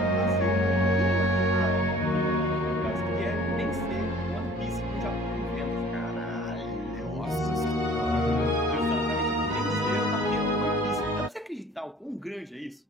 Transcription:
Already playing: double bass section F#1, cello section F#2, harp F#2 A#3, viola section F#3 A#3, violin section A#3 C5, clarinet D#5
0.02 violin section C#4, harp F#4
0.23 harp C#5
0.40 viola section G#3, violin section C#4 A#4, harp A#4, clarinet C#5
0.61 harp F#5
0.80 viola section F#3, harp C#6
1.00 harp A#4
1.19 viola section A#3, violin section A#3 C#4, harp C#5
1.40 harp F#4
1.60 harp A#3, violin section D#4
1.80 harp C#3
1.99 cello section D#2, double bass section D#2, harp D#3, viola section F#3, violin section D#4, clarinet F#4
2.22 harp C4
2.43 viola section F#3, harp F#4
2.66 harp C5
2.86 double bass section F1, cello section F2, harp F3, viola section F3, violin section C#4 A#4, clarinet C#5
3.09 harp F4
3.29 viola section G#3, harp F5
3.50 harp A#4
3.70 harp F3, viola section A3, violin section F4 A4, clarinet C5
3.91 harp F4
4.13 viola section F3, harp F5
4.35 harp A4
4.56 double bass section A#1, cello section A#2, harp A#2, viola section F3 A#3, violin section C#4 F4 G#4, clarinet C5
4.79 harp C#4
5.02 harp F4
5.24 harp F5
5.45 violin section F4, clarinet A#4, harp C#5
5.69 harp F5
5.92 harp F6
6.14 harp C#5
6.38 harp F5
6.60 harp F4
6.83 harp C#4
7.05 harp F3
7.24 cello section D#2, double bass section D#2, harp D#3, violin section A#3 D#4 F#5, bassoon A#3, french horn section A#3 D#4, cor anglais F#4, viola section F#4, clarinet A#4, flute section D#6
7.44 harp D#4
7.62 violin section A#3 D#4, harp F#4
7.82 harp D#5
8.00 cello section D#2, double bass section D#2, violin section A#3 D#4, harp A#4
8.20 harp F#5
8.37 violin section A#3 D#4 G#5, viola section G#4, cor anglais G#4, harp D#6
8.57 harp A#4
8.74 cello section D#2, double bass section D#2, violin section A#3 D#4 A#5, harp F#4, viola section A#4, cor anglais A#4
8.94 harp A#3
9.11 violin section A#3 D#4, harp D#4
9.32 harp A#3
9.49 double bass section G#1, harp G#2, cello section G#2, french horn section B3, bassoon B3, violin section B3 D#4 B5, clarinet G#4, cor anglais B4, viola section B4
9.68 harp D#3
9.86 violin section B3 D#4, harp D#4
10.06 harp D#5
10.24 double bass section G#1, cello section G#2, violin section B3 D#4 G#5, cor anglais G#4, viola section G#4, harp B4
10.43 harp D#5
10.62 violin section B3 D#4, harp D#6
10.81 harp B4
10.99 double bass section G#1, cello section G#2, violin section B3 D#4 D#5, viola section D#4, cor anglais D#4, harp D#4
11.17 harp B3

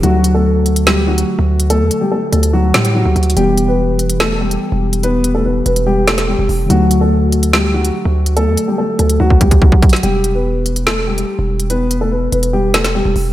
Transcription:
0.00 808-style bass D2, synth keys D3 F#3 A3, grand piano F#4, closed hi-hat
0.04 grand piano F#3, synth keys F#4
0.24 closed hi-hat
0.34 grand piano A3 A4
0.66 closed hi-hat
0.76 closed hi-hat
0.87 grand piano G3 G4, snare
1.08 grand piano F#3 F#4
1.18 closed hi-hat
1.39 808-style bass D2
1.60 closed hi-hat
1.70 grand piano A3 A4, closed hi-hat
1.80 808-style bass E2
1.91 closed hi-hat
2.01 grand piano G3 G4
2.12 grand piano A3 A4
2.32 808-style bass D2, grand piano A3 A4, closed hi-hat
2.43 closed hi-hat
2.53 grand piano F#3 F#4
2.74 808-style bass A2, grand piano G3 G4, cross-stick, snare, closed hi-hat
2.85 closed hi-hat
2.95 grand piano F#3 F#4
3.05 808-style bass D2
3.16 808-style bass D2, closed hi-hat
3.23 closed hi-hat
3.30 closed hi-hat
3.34 808-style bass E1, synth keys E3 G3, grand piano G3 G4, closed hi-hat
3.38 synth keys B3 G4
3.58 closed hi-hat
3.68 grand piano B3 B4
3.99 closed hi-hat
4.10 closed hi-hat
4.20 grand piano A3 A4, snare
4.41 grand piano G3 G4
4.51 closed hi-hat
4.72 808-style bass E1
4.93 closed hi-hat
5.03 grand piano B3 B4, closed hi-hat
5.24 closed hi-hat
5.35 grand piano A3 A4
5.45 grand piano B3 B4
5.66 808-style bass E1, grand piano B3 B4, closed hi-hat
5.76 closed hi-hat
5.87 grand piano G3 G4
6.08 grand piano A3 A4, cross-stick, snare, closed hi-hat
6.18 snare, closed hi-hat
6.28 grand piano G3 G4
6.39 808-style bass E1
6.49 808-style bass E1, open hi-hat
6.66 808-style bass D2, synth keys D3 F#3, grand piano F#4, closed hi-hat
6.71 grand piano F#3, synth keys A3 F#4
6.91 closed hi-hat
7.01 grand piano A3 A4
7.32 closed hi-hat
7.43 closed hi-hat
7.53 grand piano G3 G4, snare
7.74 grand piano F#3 F#4
7.85 closed hi-hat
8.05 808-style bass D2
8.26 closed hi-hat
8.37 grand piano A3 A4, closed hi-hat
8.47 808-style bass E2
8.57 closed hi-hat
8.68 grand piano G3 G4
8.78 grand piano A3 A4
8.99 808-style bass D2, grand piano A3 A4, closed hi-hat
9.10 closed hi-hat
9.20 808-style bass D2, grand piano F#3 F#4
9.30 kick
9.41 grand piano G3 G4, kick, closed hi-hat
9.51 kick, closed hi-hat
9.62 grand piano F#3 F#4, kick
9.72 kick
9.82 kick, closed hi-hat
9.89 snare, closed hi-hat
9.96 closed hi-hat
10.03 808-style bass E1, grand piano G3 G4, closed hi-hat
10.24 closed hi-hat
10.34 grand piano B3 B4
10.66 closed hi-hat
10.76 closed hi-hat
10.87 grand piano A3 A4, snare
11.07 grand piano G3 G4
11.18 closed hi-hat
11.39 808-style bass E1
11.60 closed hi-hat
11.70 grand piano B3 B4, closed hi-hat
11.91 closed hi-hat
12.01 grand piano A3 A4
12.12 grand piano B3 B4
12.32 808-style bass E1, grand piano B3 B4, closed hi-hat
12.43 closed hi-hat
12.53 grand piano G3 G4
12.74 grand piano A3 A4, snare, closed hi-hat
12.84 snare, closed hi-hat
12.95 grand piano G3 G4
13.05 808-style bass E1
13.16 808-style bass E1, open hi-hat

